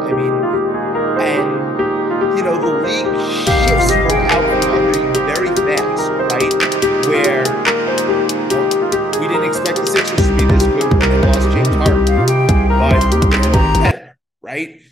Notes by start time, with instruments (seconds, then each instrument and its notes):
Already playing: harmonium D#3 D#4
0.11 harmonium A#2 G#3, grand piano G4
0.42 grand piano F4
0.53 grand piano G4
0.74 grand piano G#4
0.95 grand piano A#4
1.16 grand piano C5
1.37 grand piano G4
1.79 grand piano G4
2.10 grand piano F4
2.21 grand piano G4
2.42 grand piano G#4
2.63 grand piano A#4
2.84 grand piano C5
3.05 grand piano G4
3.47 harmonium C3 D#3 G3 D#4, grand piano G4, flute F5, closed hi-hat, impact
3.68 closed hi-hat
3.78 grand piano F4
3.89 grand piano G4, flute D#5, closed hi-hat
4.09 grand piano G#4, flute G5, closed hi-hat
4.30 grand piano A#4, clap
4.51 grand piano C5
4.62 closed hi-hat
4.73 grand piano G4
4.94 closed hi-hat
5.14 grand piano G4, closed hi-hat
5.36 closed hi-hat
5.46 grand piano F4
5.57 grand piano G4, closed hi-hat
5.77 grand piano G#4, closed hi-hat
5.98 grand piano A#4
6.19 grand piano C5
6.30 closed hi-hat
6.40 grand piano G4, closed hi-hat
6.51 closed hi-hat
6.61 clap
6.72 closed hi-hat
6.82 harmonium A#2 D#3 G#3, grand piano G4, closed hi-hat
7.03 closed hi-hat
7.14 grand piano F4
7.24 grand piano G4, closed hi-hat
7.45 grand piano G#4, closed hi-hat
7.66 grand piano A#4, clap
7.87 grand piano C5
7.98 closed hi-hat
8.08 grand piano G4
8.29 closed hi-hat
8.50 grand piano G4, closed hi-hat
8.71 closed hi-hat
8.82 grand piano F4
8.92 grand piano G4, closed hi-hat
9.13 grand piano G#4, closed hi-hat
9.34 grand piano A#4
9.55 grand piano C5
9.66 closed hi-hat
9.76 grand piano G4, closed hi-hat
9.87 closed hi-hat
9.97 clap
10.08 closed hi-hat
10.18 808-style bass C2, harmonium C3 D#3 G3 D#4, grand piano G4, kick, closed hi-hat
10.39 808-style bass C2, closed hi-hat
10.49 808-style bass C2, grand piano F4, kick
10.60 grand piano G4, closed hi-hat
10.81 grand piano G#4, closed hi-hat
10.91 808-style bass C2, kick
11.02 grand piano A#4, clap
11.23 808-style bass C2, grand piano C5, kick
11.33 closed hi-hat
11.44 grand piano G4
11.54 808-style bass C3
11.65 closed hi-hat
11.70 808-style bass C2
11.86 808-style bass C2, grand piano G4, kick, closed hi-hat
12.07 flute F5, closed hi-hat
12.17 808-style bass C3, grand piano F4
12.28 grand piano G4, flute G5, closed hi-hat
12.48 808-style bass C2, grand piano G#4, kick, closed hi-hat
12.70 grand piano A#4, flute A#5
12.80 808-style bass D#2
12.90 808-style bass C2, grand piano C5, flute C6, kick
13.01 closed hi-hat
13.12 808-style bass D#2, grand piano G4, closed hi-hat
13.22 808-style bass C2, kick, closed hi-hat
13.33 clap
13.43 808-style bass D2, closed hi-hat
13.53 808-style bass G#1, harmonium A#2 G#3, grand piano G4, flute A#5, kick, closed hi-hat
13.75 808-style bass G#1, closed hi-hat
13.85 808-style bass G#2, grand piano F4, kick